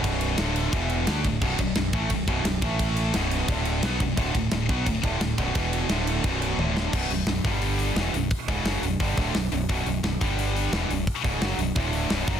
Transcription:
<<
  \new Staff \with { instrumentName = "Distorted electric guitar" } { \clef bass \time 4/4 \key b \minor \tempo 4 = 174 <b,, fis, b,>4 <d, a, d>4 <e, b, e>4 <d a d'>8 <d, a,>8 | <b,, fis, b,>8 <b,, fis,>8 <b,, fis,>8 <a, e a>8 <b,, fis,>8 <b,, fis, b,>8 <b,, fis,>8 <a, e a>8~ | <a, e a>4 <b,, fis, b,>4 <d, a, d>4 <b, fis b>8 <b,, fis,>8 | <d, a, d>8 <d, a,>8 <d, a,>8 <b, fis b>8 <d, a,>8 <d, a, d>8 <d, a,>8 <b,, fis, b,>8 |
<e, b, e>4 <d, a, d>4 <b,, fis, b,>4 <d, a, d>4 | <b,, fis, b,>8 <b,, fis,>8 <b,, fis,>8 <g, d g>4. <e, b, e>8 <b,, fis,>8 | r8 <cis, gis, cis>8 <fis, cis fis>8 <b,, fis,>8 <g, d g>8 <d, a, d>8 <b,, fis,>8 <b,, fis,>8 | <b,, fis, b,>8 <b,, fis,>8 <b,, fis,>8 <g, d g>4. <e, b, e>8 <b,, fis,>8 |
r8 <cis, gis, cis>8 <fis, cis fis>8 <b,, fis,>8 <d, a, d>4 <b,, fis, b,>8 <fis, cis fis>8 | }
  \new Staff \with { instrumentName = "Distorted electric guitar" } { \clef bass \time 4/4 \key b \minor <b,, fis, b,>4 <d, a, d>4 <e, b, e>4 <d a d'>8 <d, a,>8 | <b,, fis, b,>8 <b,, fis,>8 <b,, fis,>8 <a, e a>8 <b,, fis,>8 <b,, fis, b,>8 <b,, fis,>8 <a, e a>8~ | <a, e a>4 <b,, fis, b,>4 <d, a, d>4 <b, fis b>8 <b,, fis,>8 | <d, a, d>8 <d, a,>8 <d, a,>8 <b, fis b>8 <d, a,>8 <d, a, d>8 <d, a,>8 <b,, fis, b,>8 |
<e, b, e>4 <d, a, d>4 <b,, fis, b,>4 <d, a, d>4 | <b,, fis, b,>8 <b,, fis,>8 <b,, fis,>8 <g, d g>4. <e, b, e>8 <b,, fis,>8 | r8 <cis, gis, cis>8 <fis, cis fis>8 <b,, fis,>8 <g, d g>8 <d, a, d>8 <b,, fis,>8 <b,, fis,>8 | <b,, fis, b,>8 <b,, fis,>8 <b,, fis,>8 <g, d g>4. <e, b, e>8 <b,, fis,>8 |
r8 <cis, gis, cis>8 <fis, cis fis>8 <b,, fis,>8 <d, a, d>4 <b,, fis, b,>8 <fis, cis fis>8 | }
  \new Staff \with { instrumentName = "Fingered electric bass" } { \clef bass \time 4/4 \key b \minor b,,,4 d,,4 e,,4 d,8 d,,8 | b,,,8 b,,,8 b,,,8 a,,8 b,,,8 b,,,8 b,,,8 a,,8~ | a,,4 b,,,4 d,,4 b,,8 b,,,8 | d,,8 d,,8 d,,8 b,,8 d,,8 d,,8 d,,8 b,,,8 |
e,,4 d,,4 b,,,4 d,,4 | b,,,8 b,,,8 b,,,8 g,,4. e,,8 b,,,8 | r8 cis,,8 fis,,8 b,,,8 g,,8 d,,8 b,,,8 b,,,8 | b,,,8 b,,,8 b,,,8 g,,4. e,,8 b,,,8 |
r8 cis,,8 fis,,8 b,,,8 d,,4 b,,,8 fis,,8 | }
  \new DrumStaff \with { instrumentName = "Drums" } \drummode { \time 4/4 <bd cymr>8 cymr8 <cymr sn>8 cymr8 <bd cymr>8 cymr8 <cymr sn>8 <bd cymr>8 | <cymc bd>8 <bd cymr>8 <cymr sn>8 <bd cymr>8 <bd cymr>8 <bd cymr>8 <cymr sn>8 <bd cymr>8 | <bd cymr>8 cymr8 <cymr sn>8 cymr8 <bd cymr>8 cymr8 <cymr sn>8 <bd cymr>8 | <bd cymr>8 <bd cymr>8 <cymr sn>8 <bd cymr>8 <bd cymr>8 <bd cymr>8 <cymr sn>8 <bd cymr>8 |
<bd cymr>8 cymr8 <cymr sn>8 cymr8 <bd cymr>8 cymr8 tommh8 sn8 | <cymc bd>8 hho8 <hho sn>8 <hho bd>8 hho8 hho8 <hho sn>8 hho8 | <hho bd>8 <hho bd>8 <hho sn>8 hho8 <hho bd>8 <hho bd>8 <hho sn>8 hho8 | <hho bd>8 hho8 <hho sn>8 <hho bd>8 hho8 hho8 <hho sn>8 hho8 |
<hho bd>8 <hho bd>8 <hho sn>8 hho8 <hho bd>8 hho8 <hho sn>8 <hho bd>8 | }
>>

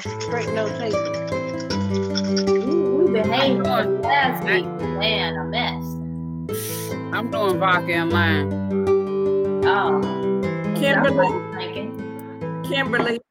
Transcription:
\new Staff \with { instrumentName = "Nylon-string guitar" } { \time 2/4 \key a \minor \tempo 4 = 74 << { a'8 c''8 d''8 c''8 | b'4 g'4 | c''8 e''8 f''8 a'8 | gis'4. r8 |
a'8 c''8 d''8 c''8 | b'4 g'4 | g'8 b'8 c''8. b'16 | a'4. r8 | } \\ { a,16 e16 c'16 e'8 e16 c'16 e'16 | g,16 g16 d'16 g8 d16 d'16 g16 | c16 g16 e'16 g'16 d16 f16 b16 f'16 | <e, e b>2 |
a,16 e16 c'16 e'8 e16 c'16 e'16 | g,16 g16 d'16 g8 d16 d'16 g16 | c16 g16 e'16 g16 e16 gis16 d'16 gis'16 | a,16 a16 c'16 a8 e16 c'16 a16 | } >> }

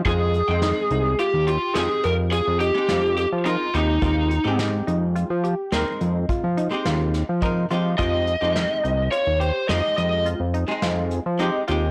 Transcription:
<<
  \new Staff \with { instrumentName = "Lead electric guitar" } { \time 7/4 \key f \minor \tempo 4 = 106 aes'2 g'8 f'8 aes'8 bes'8 aes'8 g'4 g'8 f'8 ees'8~ | ees'4 r1. | ees''2 des''8 c''8 ees''8 ees''8 r2. | }
  \new Staff \with { instrumentName = "Synth arpeggio sound" } { \time 7/4 \key f \minor f'4 ees'8 ees'8 f'8 g'4 r8 f'8 ees'8 f'4 ees'8 f'8 | f'4 ees'8 ees'8 f'8 g'4 r8 f'8 ees'8 f'4 ees'8 f'8 | f'4 ees'8 ees'8 f'8 g'4 r8 f'8 ees'8 f'4 ees'8 f'8 | }
  \new Staff \with { instrumentName = "Hollow-body jazz guitar" } { \time 7/4 \key f \minor <aes c' ees' aes'>8 r16 <aes c' ees' g''>4. r8. <aes c' ees' g'>4~ <aes c' ees' g'>16 r8 <aes c' ees' g'>4 r16 <aes c' ees' bes'>16 r16 <aes c' ees' g'>16 r16 | <aes c' ees' g'>8 r16 <aes c' ees' g'>4. r8. <aes c' ees' bes'>4~ <aes c' ees' bes'>16 r8 <aes c' ees' g'>4 r16 <aes c' ees' bes'>16 r16 <aes c' ees' g'>16 r16 | <aes c' ees' g'>8 r16 <aes c' ees' g'>4. r8. <aes c' ees' g'>4~ <aes c' ees' g'>16 r8 <aes c' ees' aes'>4 r16 <aes c' ees' g'>16 r16 <aes c' ees' g'>16 r16 | }
  \new Staff \with { instrumentName = "Analog synth bass" } { \clef bass \time 7/4 \key f \minor f,8. f,8 r16 c,8 r16 ees,8 r16 f,16 r16 f,8. f,8 r16 f,8. f8 r16 ees,8 | ees,8. aes,8. f,8. f8 r16 ees,16 r16 f,8 r16 f8 r16 ees,8. f8. f8 | f,8. f,8 r16 c,8 r16 ees,8 r16 f,16 r16 f,8. f,8 r16 f,8. f8 r16 ees,8 | }
  \new DrumStaff \with { instrumentName = "Drums" } \drummode { \time 7/4 <hh bd>8 hh8 <hh sn>8 hh8 hh8 hh8 <hh sn>8 hh8 hh8 hh8 <hh sn>8 hh8 hh8 hh8 | <hh bd>8 hh8 <hh sn>8 hh8 hh8 hh8 <hh sn>8 hh8 <hh bd>8 hh8 <hh sn>8 <hh sn>8 <hh bd>8 hh8 | <hh bd>8 hh8 <hh sn>8 hh8 hh8 hh8 <hh sn>8 hh8 hh8 hh8 <hh sn>8 hh8 hh8 hh8 | }
>>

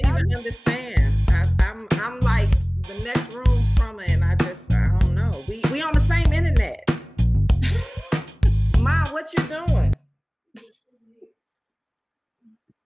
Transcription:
<<
  \new Staff \with { instrumentName = "Fingered electric bass" } { \clef bass \time 4/4 \key f \minor \tempo 4 = 96 f,,8 r4 aes,,8 f,,8 r4 bes,,16 g,,16 | f,,8 r4 aes,,8 r8 f,,8 r8 bes,,16 g,,16 | f,,8 r4 aes,,8 f,,8 r4 bes,,16 g,,16 | f,,8 r4 aes,,8 f,,8 r4 bes,,16 g,,16 | }
  \new DrumStaff \with { instrumentName = "Drums" } \drummode { \time 4/4 <hh bd>8 hho8 <hc hh sn>8 <hho bd>8 <hh bd>16 hh16 <hh bd>8 <hc hh sn>8 hho8 | <hh bd>8 hho8 <hc hh sn>16 hh16 <hho bd>8 <hh bd>8 hh8 <hc hh sn>8 hh8 | <hh bd>8 hho8 <hc hh sn>8 <hho bd>8 <hh bd>8 <hh bd>8 <hc hh sn>8 hh8 | <hh bd>8 hho8 <hc hh sn>16 hh16 <hho bd>8 <hh bd>16 hh16 hh8 <hc hh sn>8 hh8 | }
>>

